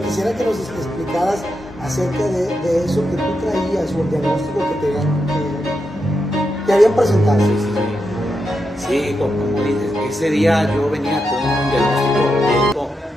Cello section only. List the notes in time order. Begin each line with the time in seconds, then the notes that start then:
0.73 C3
1.78 C3
2.83 F#2
3.88 F#2
4.93 G2
5.98 G2
7.03 G#2
8.11 A#2
9.19 G#2
10.30 G#2
11.77 F4
12.14 A#4
12.49 G#4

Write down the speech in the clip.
Quisiera que nos explicaras acerca de, de eso que tú traías o el diagnóstico que te habían, eh, te habían presentado. Sí, sí, sí. Sí, co- como dices, ese día yo venía con un diagnóstico médico